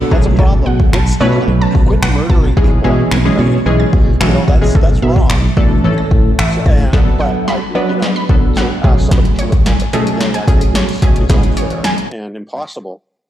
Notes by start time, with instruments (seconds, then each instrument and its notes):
Already playing: analog polysynth F#3 B3 D4 A4
0.11 fingered electric bass B1, analog polysynth F#3 A3 C#4 G#4, synth arpeggio sound A5, kick
0.39 synth arpeggio sound A4, kick
0.52 fingered electric bass B1
0.66 fingered electric bass B2, synth arpeggio sound F#5
0.80 kick
0.93 fingered electric bass B1, synth arpeggio sound A5, finger snap
1.20 fingered electric bass B2, analog polysynth F#3 A3 C#4 B4, synth arpeggio sound C#5
1.48 fingered electric bass B1
1.61 synth arpeggio sound A5
1.75 fingered electric bass B2, kick
2.02 fingered electric bass B1, synth arpeggio sound F#5, finger snap
2.30 fingered electric bass B2, synth arpeggio sound A5, kick
2.57 fingered electric bass B1, analog polysynth E3 G#3 C#4 G#4, synth arpeggio sound G#4, kick
2.71 fingered electric bass B1
2.84 fingered electric bass B2, analog polysynth E3 G#3 C#4 G#4, synth arpeggio sound E5
3.11 fingered electric bass B1, synth arpeggio sound G#6, finger snap
3.25 analog polysynth E3 G#3 C#4 G#4
3.39 fingered electric bass B2, synth arpeggio sound C#5
3.66 fingered electric bass B1, analog polysynth E3 G#3 C#4 G#4
3.80 synth arpeggio sound G#6
3.93 fingered electric bass B2, kick
4.20 fingered electric bass B1, analog polysynth E3 G#3 C#4 F#4, synth arpeggio sound E5, finger snap
4.48 fingered electric bass B2, synth arpeggio sound G#6, kick
4.61 analog polysynth E3 G#3 C#4 G#4
4.75 fingered electric bass B1, synth arpeggio sound A4, kick
4.89 fingered electric bass B1
5.02 fingered electric bass B2, synth arpeggio sound E5
5.16 kick
5.30 fingered electric bass B1, synth arpeggio sound A6, finger snap
5.57 fingered electric bass B2, analog polysynth E3 A3 D4 A4, synth arpeggio sound D5, kick
5.84 fingered electric bass A1, analog polysynth E3 A3 C#4 A4
5.98 synth arpeggio sound A6
6.11 fingered electric bass A2, kick
6.39 fingered electric bass A1, synth arpeggio sound E5, finger snap
6.66 fingered electric bass A2, synth arpeggio sound A6, kick
6.93 analog polysynth F#3 B3 D4 A4, synth arpeggio sound B4, kick, snare
7.20 synth arpeggio sound F#5
7.48 synth arpeggio sound B5, snare
7.75 analog polysynth F#3 B3 D4 B4, synth arpeggio sound D5
8.02 snare
8.16 synth arpeggio sound B5
8.29 analog polysynth F#3 B3 D4 A4, kick
8.57 synth arpeggio sound F#5, snare
8.84 analog polysynth B2 F#3 A3 C#4 G#4, synth arpeggio sound G#5, kick
9.11 synth arpeggio sound B3, kick, snare, closed hi-hat
9.25 closed hi-hat
9.39 synth arpeggio sound C#5, closed hi-hat
9.52 kick, closed hi-hat
9.66 synth arpeggio sound G#5, snare, closed hi-hat
9.80 closed hi-hat
9.93 analog polysynth B2 F#3 A3 C#4 G#4, synth arpeggio sound A4, closed hi-hat
10.07 closed hi-hat
10.21 snare, closed hi-hat
10.34 synth arpeggio sound G#5, closed hi-hat
10.48 analog polysynth B2 F#3 A3 C#4 G#4, kick, closed hi-hat
10.61 closed hi-hat
10.75 synth arpeggio sound C#5, snare, closed hi-hat
10.89 closed hi-hat
11.02 analog polysynth B2 F#3 A3 C#4 G#4, synth arpeggio sound G#5, kick, closed hi-hat
11.16 closed hi-hat
11.29 analog polysynth B2 E3 G#3 C#4 G#4, synth arpeggio sound B3, kick, snare, closed hi-hat
11.43 closed hi-hat
11.57 synth arpeggio sound C#5, closed hi-hat
11.70 closed hi-hat
11.84 synth arpeggio sound G#5, snare, closed hi-hat
11.98 closed hi-hat